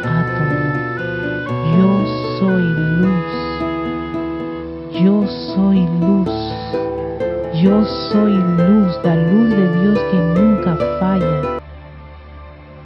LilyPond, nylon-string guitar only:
\new Staff \with { instrumentName = "Nylon-string guitar" } { \time 6/8 \key a \minor \tempo 4. = 42 << { r2. | r2. | <e' a'>8 <g' b'>8 <a' c''>8 <g' b'>8 <f' a'>8 <a' c''>8 | <f' b'>8 <f' a'>8 <g' b'>8 <a' c''>8 <b' d''>8 <a' c''>16 <g' b'>16 | } \\ { b,16 f16 d'16 f'16 f16 d'16 b,16 a16 dis'16 a'16 a16 dis'16 | e16 b16 e'16 b16 e'16 b8 e'16 b16 e'16 b16 e'16 | a,16 e16 e'16 e16 f16 e16 c'16 e'16 c'16 e16 c'16 e'16 | d16 d'8 d'16 e'16 d'16 b16 f'16 b16 d'16 b16 f'16 | } >> }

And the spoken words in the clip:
átomo. Yo soy luz. Yo soy luz. Yo soy luz, la luz de Dios que nunca falla.